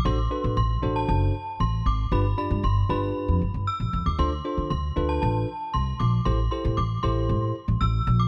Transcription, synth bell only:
\new Staff \with { instrumentName = "Synth bell" } { \time 4/4 \key d \dorian \tempo 4 = 116 c'''4 c'''8. a''16 a''4 c'''8 d'''8 | b''8 b''8 c'''8 b''4 r8 e'''8. d'''16 | c'''4 c'''8. a''16 a''4 c'''8 d'''8 | c'''8 c'''8 d'''8 c'''4 r8 e'''8. d'''16 | }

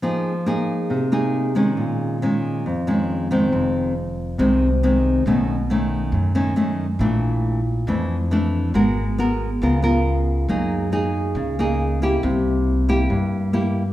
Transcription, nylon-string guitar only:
\new Staff \with { instrumentName = "Nylon-string guitar" } { \time 4/4 \key f \minor \tempo 4 = 138 << { <bes ees' aes'>8 r8 <bes ees' aes'>4. <bes ees' aes'>4 <ees aes des'>8~ | <ees aes des'>4 <ees aes des'>4 r8 <ees aes des'>4 <ees aes c'>8~ | <ees aes c'>4 r4 <ees aes c'>8 r8 <ees aes c'>4 | <dis a cis'>8 r8 <dis a cis'>4. <dis a cis'>8 <dis a cis'>8 r8 |
<e a d'>4. r8 <e a d'>8 r8 <e a d'>4 | <ces' ges' bes'>8 r8 <ces' ges' bes'>8 r8 <b f' bes'>8 <b f' bes'>4. | <bes ees' aes'>4 <bes ees' aes'>4. <bes ees' aes'>4 <bes e' g'>8~ | <bes e' g'>4. <bes e' g'>4. <bes e' g'>8 r8 | } \\ { f2 c2 | bes,2 f,2 | f,2 c2 | b,2 fis,2 |
bes,2 f,2 | aes2 des2 | ges2 des2 | c2 g,2 | } >> }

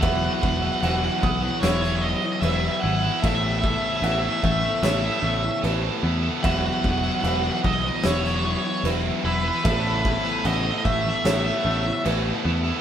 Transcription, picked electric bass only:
\new Staff \with { instrumentName = "Picked electric bass" } { \clef bass \time 4/4 \key a \lydian \tempo 4 = 75 e,,8 e,,8 e,,8 b,,8 e,,4 e,,8 gis,,8 | a,,4 a,,8 a,,8 a,,8 a,,8 a,,8 e,8 | e,,8 e,,8 e,,8 b,,8 e,,4 e,,8 e,,8 | a,,4 a,,8 a,,8 a,,8 a,,8 a,,8 e,8 | }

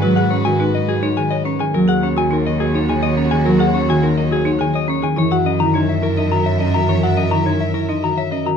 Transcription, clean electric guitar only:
\new Staff \with { instrumentName = "Clean electric guitar" } { \time 3/4 \key dis \phrygian \tempo 4 = 105 b'16 fis''16 cis''16 gis''16 b'16 dis''16 gis'16 cis''16 gis''16 dis''16 cis''16 gis''16 | ais'16 fis''16 cis''16 gis''16 ais'16 dis''16 gis'16 cis''16 gis''16 dis''16 cis''16 gis''16 | ais'16 fis''16 cis''16 gis''16 ais'16 dis''16 gis'16 cis''16 gis''16 dis''16 cis''16 gis''16 | cis''16 fis''16 dis''16 ais''16 cis''16 e''16 ais'16 dis''16 ais''16 e''16 dis''16 ais''16 |
cis''16 fis''16 dis''16 ais''16 cis''16 e''16 ais'16 dis''16 ais''16 e''16 dis''16 ais''16 | }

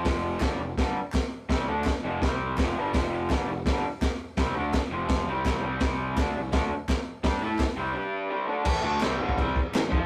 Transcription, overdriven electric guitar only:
\new Staff \with { instrumentName = "Overdriven electric guitar" } { \clef bass \time 4/4 \key f \lydian \tempo 4 = 167 <f, c f>4 <g, d g>8 <f, c>8 <g, d g>8 r4. | <c g c'>8 <d a d'>8 r8 <f, c f>8 <c g c'>4 <f, c f>8 <g, d g>8 | <f, c f>4 <g, d g>8 <f, c>8 <g, d g>8 r4. | <c g c'>8 <d a d'>8 r8 <f, c f>4 <c g c'>4 <c g c'>8 |
<c g c'>4 <d a d'>8 <c g>8 <d a d'>8 r4. | <g d' g'>8 <a e' a'>8 r8 <c g c'>8 <g d' g'>4 <c g c'>8 <d a d'>8 | <a, e a>8 <d a d'>8 <c g c'>8 <g, d g>8 <c g c'>8 r8 <a, e>8 <f c' f'>8 | }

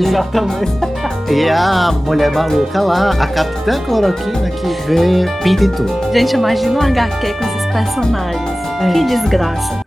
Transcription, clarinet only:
\new Staff \with { instrumentName = "Clarinet" } { \time 4/4 \key c \minor \tempo 4 = 98 r4 ees''16 c''16 d''16 bes'16 c''16 g'16 r4 d''16 b'16 | c''16 ees'16 g'16 c''16 d''16 c''16 bes'16 a'16 aes'16 g'16 bes'16 b'16 c''4 | r8 d''8 bes'8 c''4. d''4~ | d''8 g''8 ees''8 f''4. g''4 | }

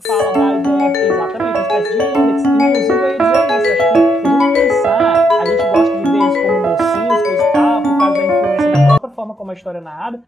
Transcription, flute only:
\new Staff \with { instrumentName = "Flute" } { \time 3/4 \key fis \minor \tempo 4 = 100 r4 r16 gis''16 r4 r16 gis''16 | r4 r16 gis''16 r4 r16 gis''16 | r4 r16 b''16 r4 r16 b''16 | r4 r16 b''16 r4 r16 b''16 |
r4 r16 cis'''16 r4 r16 cis'''16 | }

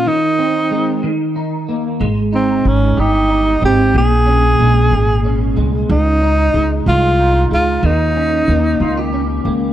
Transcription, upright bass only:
\new Staff \with { instrumentName = "Upright bass" } { \clef bass \time 6/8 \key aes \major \tempo 4. = 62 r2. | aes,,4 aes,,8 g,,4 aes,,8 | bes,,4 bes,,8 aes,,4 c,8 | des,4 des,8 c,4 des,8 |
ees,4 ees,8 des,4 des,8 | }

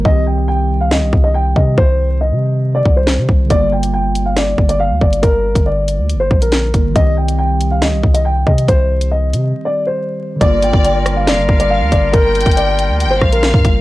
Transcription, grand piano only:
\new Staff \with { instrumentName = "Grand piano" } { \time 4/4 \key g \minor \tempo 4 = 139 ees''8 g''8 g''8. f''16 ees''8. ees''16 g''8 ees''8 | c''4 ees''4~ ees''16 d''8 c''4~ c''16 | d''8 g''8 g''8. f''16 d''8. d''16 f''8 d''8 | bes'4 d''4~ d''16 c''8 bes'4~ bes'16 |
ees''8 g''8 g''8. f''16 ees''8. ees''16 g''8 ees''8 | c''4 ees''4~ ees''16 d''8 c''4~ c''16 | d''8 g''8 g''8. f''16 d''8. d''16 f''8 d''8 | bes'4 d''4~ d''16 c''8 bes'4~ bes'16 | }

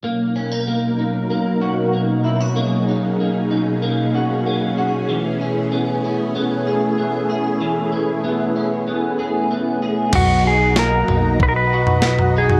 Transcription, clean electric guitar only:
\new Staff \with { instrumentName = "Clean electric guitar" } { \time 4/4 \key b \major \tempo 4 = 95 ais8 cis'16 dis'16 ais8 dis'8 ais8 fis'8 ais8 e'16 fis'16 | ais8 dis'8 ais8 dis'8 ais8 fis'8 ais8 fis'8 | e8 cis'8 b8 cis'8 b8 gis'8 b8 gis'8 | e8 cis'8 b8 cis'8 b8 gis'8 b8 gis'8 |
fis8 dis'8 ais8 dis'4 fis'4 dis'8 | }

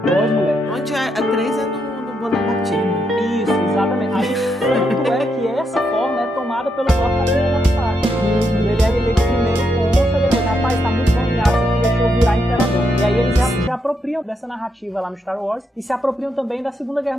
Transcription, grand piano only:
<<
  \new Staff \with { instrumentName = "Grand piano" } { \time 6/8 \key f \major \tempo 4. = 53 <a d' fis'>4 r8 <a d' aes' a'>4 r8 | <a bes d' g'>4 r8 <b d' f' g' d''>4 r8 | <ees' e' g' c''>4 r8 <e' g' d''>4 r8 | <f' a' c''>4 r8 <f' aes' a' c''>4 r8 |
<f' aes' des''>4 r8 <c' ees' f' a' ees''>4 r8 | <f' bes' des'' d''>4 r8 <b d' f' gis' d''>4 r8 | }
  \new Staff \with { instrumentName = "Grand piano" } { \clef bass \time 6/8 \key f \major d4. r4. | g,4. g,4. | c4. r4. | r2. |
r2. | bes,4. b,4. | }
>>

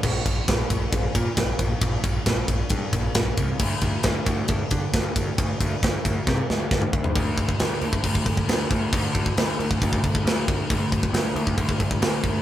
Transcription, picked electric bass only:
\new Staff \with { instrumentName = "Picked electric bass" } { \clef bass \time 4/4 \key bes \lydian \tempo 4 = 135 bes,,8 bes,,8 bes,,8 bes,,8 bes,,8 bes,8 bes,,8 bes,,8 | bes,,8 bes,,8 bes,,8 bes,,8 g,8 bes,,8 bes,,8 c,8 | d,8 d,8 d,8 d,8 d,8 d8 d,8 d,8 | d,8 d,8 d,8 d,8 c8 d,8 d,8 d,8 |
d,4 d,8 d,8 d,8 d,8 d,8 d,8 | d,4 d,8 d,8 d,8 d,8 d,8 d,8 | d,4 d,8 d,8 d,8 d,8 d,8 d,8 | }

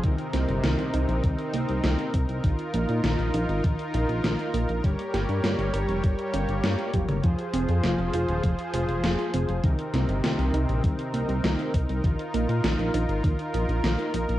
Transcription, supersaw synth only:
\new Staff \with { instrumentName = "Supersaw synth" } { \time 4/4 \key c \phrygian \tempo 4 = 100 << { bes'1~ | bes'1 | des''1 | c''1 |
bes'1~ | bes'1 | } \\ { <c c' ees'>1 | <ees' f'>1 | <g g'>1 | <f f' aes'>1 |
<c c' ees'>1 | f'1 | } >> }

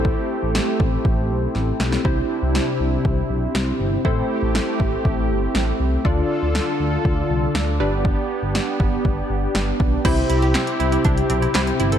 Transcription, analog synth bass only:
\new Staff \with { instrumentName = "Analog synth bass" } { \clef bass \time 4/4 \key c \major \tempo 4 = 120 a,,8 r16 a,,8 r16 a,,8 a,,8 b,,8 a,,8 b,,8 | c,8 r16 c,8 r16 c,8 c,8 b,,8 c,8 g,,8 | a,,8 r16 a,,8 r16 a,,8 a,,8 g,,8 a,,8 c,8 | d,8 r16 d,8 r16 d,8 d,8 c,8 d,8 g,,8~ |
g,,8 r16 g,,8 r16 g,,8 g,,8 g,,8 g,,8 b,,8 | c,8 c,8. r16 c,8 c,8 b,,8 c,8 g,,8 | }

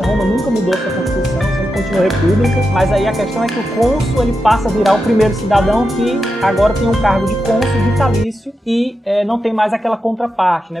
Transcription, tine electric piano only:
\new Staff \with { instrumentName = "Tine electric piano" } { \time 4/4 \key c \mixolydian \tempo 4 = 87 <bes d' e' g' c''>4. <bes d' e' g' d''>4~ <bes d' e' g' d''>16 <bes d' e' g' c''>4~ <bes d' e' g' c''>16 | <bes d' e' g' c''>4. <bes d' e' g' d''>4~ <bes d' e' g' d''>16 <bes d' e' g' c''>4~ <bes d' e' g' c''>16 | <bes c' des' f' bes'>4. <bes c' des' f' c''>4~ <bes c' des' f' c''>16 <bes c' des' f' bes'>4~ <bes c' des' f' bes'>16 | }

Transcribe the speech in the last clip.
Roma nunca mudou sua constituição, sempre continuou república, mas aí a questão é que o cônsul ele passa a virar o primeiro cidadão que agora tem um cargo de cônsul vitalício e eh, não tem mais aquela contraparte, né?